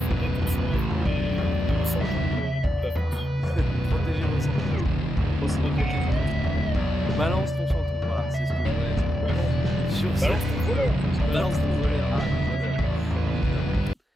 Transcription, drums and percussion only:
0.11 kick loud
0.11 floor tom medium
0.42 floor tom medium
0.58 mid tom medium
0.74 kick loud
0.91 floor tom medium
1.06 kick loud
1.38 floor tom medium
1.69 kick loud
1.69 floor tom medium
2.01 snare medium
2.01 mid tom medium
2.16 floor tom medium
2.32 mid tom medium
2.64 kick loud
2.64 floor tom medium
2.96 floor tom medium
3.12 mid tom medium
3.43 floor tom medium
3.59 kick loud
3.91 kick medium
3.91 floor tom medium
4.23 floor tom medium
4.23 mid tom medium
4.55 snare medium
4.55 mid tom medium
4.70 floor tom medium
4.86 kick loud
5.17 kick loud
5.17 floor tom medium
5.49 floor tom medium
5.66 mid tom medium
5.80 kick loud
5.97 floor tom medium
6.12 kick loud
6.44 floor tom medium
6.75 kick loud
6.75 floor tom medium
7.06 snare medium
7.06 mid tom medium
7.22 floor tom medium
7.38 mid tom medium
7.70 kick loud
7.70 floor tom medium
8.02 floor tom medium
8.18 mid tom medium
8.50 floor tom medium
8.97 kick medium
8.97 floor tom medium
9.29 floor tom medium
9.29 mid tom medium
9.64 snare medium
9.77 high tom medium
9.92 mid tom medium
10.09 floor tom medium
10.24 kick loud
10.24 floor tom medium
10.24 crash medium
10.57 floor tom medium
10.73 mid tom medium
10.88 kick loud
11.04 floor tom medium
11.20 kick loud
11.52 floor tom medium
11.84 kick loud
11.84 floor tom medium
12.15 snare medium
12.15 mid tom medium
12.32 floor tom medium
12.47 mid tom medium
12.79 kick loud
12.79 floor tom medium
13.11 floor tom medium
13.27 mid tom medium
13.43 kick loud
13.58 floor tom medium
13.75 kick loud

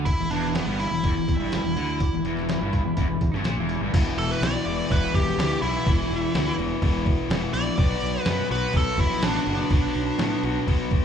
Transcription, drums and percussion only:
0.06 kick loud
0.06 open hi-hat medium
0.30 open hi-hat soft
0.55 snare loud
0.55 open hi-hat medium
0.80 open hi-hat soft
1.04 kick medium
1.04 open hi-hat medium
1.28 kick medium
1.28 open hi-hat soft
1.52 snare loud
1.52 open hi-hat medium
1.77 open hi-hat soft
2.00 kick medium
2.00 open hi-hat medium
2.25 open hi-hat soft
2.37 snare soft
2.49 snare medium
2.49 open hi-hat medium
2.73 kick medium
2.73 open hi-hat soft
2.97 kick medium
2.97 open hi-hat medium
3.21 kick medium
3.21 open hi-hat soft
3.34 snare soft
3.44 snare loud
3.44 open hi-hat medium
3.69 open hi-hat soft
3.94 kick loud
3.94 crash loud
3.94 crash medium
4.18 crash medium
4.42 snare loud
4.42 crash medium
4.66 crash medium
4.90 kick medium
4.90 crash medium
5.14 kick medium
5.14 crash medium
5.28 snare soft
5.39 snare loud
5.39 crash medium
5.63 crash medium
5.86 kick loud
5.86 crash medium
6.11 crash medium
6.35 snare loud
6.35 crash medium
6.59 crash medium
6.82 kick medium
6.82 crash medium
7.06 kick medium
7.06 crash medium
7.30 snare loud
7.30 crash medium
7.54 crash medium
7.78 kick loud
7.78 crash medium
8.01 crash medium
8.25 snare loud
8.25 crash medium
8.49 crash medium
8.73 kick medium
8.73 crash medium
8.97 kick medium
8.97 crash medium
9.10 snare soft
9.22 snare loud
9.22 crash loud
9.46 crash medium
9.70 kick loud
9.70 crash medium
9.95 crash medium
10.19 snare loud
10.19 crash medium
10.43 crash medium
10.67 kick medium
10.67 crash medium
10.91 kick medium
10.91 crash medium

